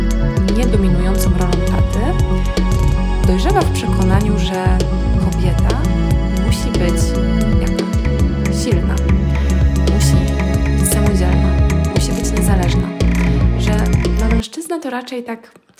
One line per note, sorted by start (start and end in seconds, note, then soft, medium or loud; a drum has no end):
0.00 0.28 F#1 loud
0.00 4.90 F#4 medium
0.00 9.32 C#5 medium
0.11 closed hi-hat medium
0.22 0.28 C#3 medium
0.32 3.87 A#5 medium
0.37 0.42 F#3 medium
0.37 kick loud
0.37 closed hi-hat soft
0.48 2.50 F#1 medium
0.48 snare loud
0.63 0.68 F#3 medium
0.63 closed hi-hat medium
0.67 5.36 G#5 medium
0.74 kick loud
0.89 0.94 C#3 medium
1.00 1.07 F#3 medium
1.15 closed hi-hat soft
1.18 closed hi-hat soft
1.21 closed hi-hat soft
1.24 1.33 F#3 medium
1.24 kick loud
1.24 closed hi-hat medium
1.41 closed hi-hat medium
1.53 1.59 C#3 medium
1.53 snare loud
1.67 1.72 F#3 medium
1.67 closed hi-hat medium
1.79 kick loud
1.93 1.98 F#3 medium
1.93 closed hi-hat medium
2.19 2.24 C#3 medium
2.19 kick loud
2.19 closed hi-hat medium
2.31 2.37 F#3 medium
2.46 closed hi-hat soft
2.57 3.37 F#1 loud
2.57 2.63 F#3 medium
2.57 snare loud
2.71 kick loud
2.71 closed hi-hat medium
2.74 kick medium
2.74 closed hi-hat medium
2.79 kick medium
2.79 closed hi-hat soft
2.83 2.89 C#3 medium
2.83 kick medium
2.83 closed hi-hat soft
2.88 kick soft
2.88 closed hi-hat soft
2.92 kick soft
2.92 closed hi-hat soft
2.98 3.02 F#3 medium
3.24 3.28 F#3 medium
3.24 kick loud
3.24 closed hi-hat medium
3.35 3.53 G#1 loud
3.50 3.55 C#3 medium
3.50 closed hi-hat medium
3.61 3.79 F#2 medium
3.61 3.67 F#3 medium
3.61 kick loud
3.61 snare loud
3.76 closed hi-hat medium
3.87 4.45 A1 loud
3.87 3.93 F#3 medium
3.87 8.05 A3 medium
4.02 closed hi-hat medium
4.13 4.20 C#3 medium
4.13 9.59 E4 medium
4.13 kick loud
4.21 closed hi-hat medium
4.28 4.33 F#3 medium
4.54 4.59 F#3 medium
4.54 closed hi-hat soft
4.66 6.67 A1 loud
4.66 kick loud
4.80 4.85 C#3 medium
4.80 snare loud
4.80 closed hi-hat medium
4.92 4.98 F#3 medium
5.06 kick soft
5.14 5.24 F#3 medium
5.14 kick medium
5.23 kick medium
5.32 closed hi-hat medium
5.42 5.50 C#3 medium
5.42 8.05 B4 medium
5.58 5.63 F#3 medium
5.58 kick loud
5.58 closed hi-hat medium
5.70 snare loud
5.85 5.89 F#3 medium
5.85 closed hi-hat medium
6.11 6.15 C#3 medium
6.11 kick loud
6.11 closed hi-hat medium
6.22 6.28 F#3 medium
6.37 closed hi-hat medium
6.48 6.54 F#3 medium
6.48 kick loud
6.63 closed hi-hat soft
6.74 7.43 A1 loud
6.74 6.80 C#3 medium
6.74 snare loud
6.89 6.94 F#3 medium
6.89 closed hi-hat medium
7.00 kick loud
7.15 7.20 F#3 medium
7.15 closed hi-hat soft
7.41 7.72 E1 medium
7.41 7.49 G#3 loud
7.41 closed hi-hat medium
7.53 7.63 F#3 medium
7.53 kick loud
7.67 7.72 F#3 medium
7.67 closed hi-hat medium
7.79 7.89 F#3 medium
7.79 snare loud
7.93 kick loud
7.93 closed hi-hat medium
8.05 8.63 C#2 loud
8.05 8.11 C#3 medium
8.05 12.22 C#4 medium
8.05 percussion blips soft
8.19 8.24 F#3 medium
8.19 kick loud
8.19 closed hi-hat medium
8.39 12.22 E5 medium
8.45 8.53 F#3 medium
8.45 closed hi-hat medium
8.45 percussion blips medium
8.52 12.22 D#5 medium
8.69 8.76 C#3 medium
8.69 13.90 G#4 medium
8.69 kick loud
8.69 closed hi-hat soft
8.69 percussion blips soft
8.83 10.85 C#2 loud
8.83 8.89 F#3 medium
8.98 closed hi-hat medium
9.09 9.19 F#3 medium
9.09 kick loud
9.09 percussion blips medium
9.35 9.41 C#3 medium
9.35 percussion blips soft
9.50 9.55 F#3 medium
9.50 closed hi-hat medium
9.61 kick loud
9.76 9.84 F#3 medium
9.76 closed hi-hat medium
9.87 snare loud
10.02 10.07 C#3 medium
10.02 closed hi-hat medium
10.02 percussion blips soft
10.13 10.20 F#3 medium
10.13 kick loud
10.28 closed hi-hat medium
10.39 10.50 F#3 medium
10.39 percussion blips medium
10.54 kick loud
10.54 closed hi-hat medium
10.66 10.72 C#3 medium
10.66 percussion blips medium
10.80 10.85 F#3 medium
10.80 closed hi-hat soft
10.92 11.71 C#2 loud
10.92 snare loud
11.06 11.14 F#3 medium
11.06 kick loud
11.06 closed hi-hat medium
11.06 percussion blips medium
11.32 11.37 C#3 medium
11.32 percussion blips medium
11.44 11.50 F#3 medium
11.58 kick loud
11.70 11.87 D#2 loud
11.70 11.80 F#3 medium
11.70 closed hi-hat medium
11.70 percussion blips medium
11.85 closed hi-hat medium
11.96 12.14 G#1 medium
11.96 12.02 C#3 medium
11.96 kick loud
11.96 snare loud
11.96 percussion blips medium
12.11 12.15 F#3 medium
12.11 closed hi-hat soft
12.13 closed hi-hat soft
12.15 closed hi-hat soft
12.18 closed hi-hat soft
12.20 12.80 A#1 loud
12.20 14.40 A#3 medium
12.20 closed hi-hat medium
12.37 12.45 F3 medium
12.37 closed hi-hat medium
12.37 percussion blips medium
12.48 kick loud
12.63 12.68 C3 medium
12.63 closed hi-hat medium
12.63 percussion blips soft
12.66 14.40 F4 medium
12.66 percussion blips soft
12.69 percussion blips soft
12.71 12.80 F3 medium
12.71 percussion blips soft
13.00 14.40 A#1 loud
13.00 13.11 F3 medium
13.00 kick loud
13.00 snare loud
13.00 percussion blips soft
13.04 percussion blips soft
13.08 percussion blips soft
13.11 closed hi-hat medium
13.11 percussion blips soft
13.15 percussion blips medium
13.18 percussion blips medium
13.21 percussion blips medium
13.24 13.33 C3 medium
13.24 percussion blips medium
13.26 percussion blips medium
13.41 13.46 F3 medium
13.41 kick loud
13.67 13.75 F3 medium
13.67 closed hi-hat soft
13.67 percussion blips medium
13.72 14.40 C5 medium
13.72 closed hi-hat soft
13.79 closed hi-hat soft
13.86 closed hi-hat medium
13.93 13.98 C3 medium
13.93 kick loud
13.93 closed hi-hat medium
13.93 percussion blips soft
13.96 percussion blips soft
13.98 percussion blips soft
14.00 percussion blips soft
14.02 14.11 F3 medium
14.02 snare loud
14.02 percussion blips soft
14.19 closed hi-hat medium
14.31 14.40 F3 medium
14.31 percussion blips medium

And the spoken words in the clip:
niedominującą rolą taty, dojrzewa w przekonaniu, że kobieta musi być jaka? Silna. Musi być samodzielna, musi być niezależna, że na mężczyznę to raczej tak